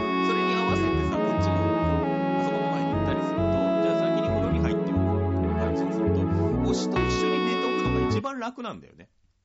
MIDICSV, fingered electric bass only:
0, 0, Header, 1, 3, 480
1, 0, Start_track
1, 0, Tempo, 895522
1, 1569, Time_signature, 4, 2, 24, 8
1, 4403, End_track
2, 0, Start_track
2, 0, Title_t, "Fingered electric bass"
2, 0, Program_c, 0, 33
2, 366, Note_on_c, 0, 30, 80
2, 455, Note_off_c, 0, 30, 0
2, 496, Note_on_c, 0, 39, 87
2, 572, Note_off_c, 0, 39, 0
2, 737, Note_on_c, 0, 42, 99
2, 894, Note_off_c, 0, 42, 0
2, 977, Note_on_c, 0, 40, 81
2, 1052, Note_off_c, 0, 40, 0
2, 1567, Note_on_c, 0, 30, 93
2, 1655, Note_off_c, 0, 30, 0
2, 1808, Note_on_c, 0, 30, 91
2, 1896, Note_off_c, 0, 30, 0
2, 2288, Note_on_c, 0, 30, 79
2, 2376, Note_off_c, 0, 30, 0
2, 2417, Note_on_c, 0, 39, 91
2, 2493, Note_off_c, 0, 39, 0
2, 2657, Note_on_c, 0, 42, 101
2, 2900, Note_off_c, 0, 42, 0
2, 2900, Note_on_c, 0, 40, 77
2, 3055, Note_off_c, 0, 40, 0
2, 3250, Note_on_c, 0, 42, 87
2, 3337, Note_off_c, 0, 42, 0
2, 3380, Note_on_c, 0, 42, 93
2, 3454, Note_off_c, 0, 42, 0
2, 3490, Note_on_c, 0, 35, 97
2, 3577, Note_off_c, 0, 35, 0
2, 3730, Note_on_c, 0, 35, 90
2, 3817, Note_off_c, 0, 35, 0
2, 4208, Note_on_c, 0, 35, 79
2, 4296, Note_off_c, 0, 35, 0
2, 4338, Note_on_c, 0, 44, 86
2, 4403, Note_off_c, 0, 44, 0
2, 4403, End_track
3, 0, Start_track
3, 0, Title_t, "Muted fingered electric bass strokes"
3, 607, Note_on_c, 9, 29, 44
3, 661, Note_off_c, 9, 29, 0
3, 4403, End_track
0, 0, End_of_file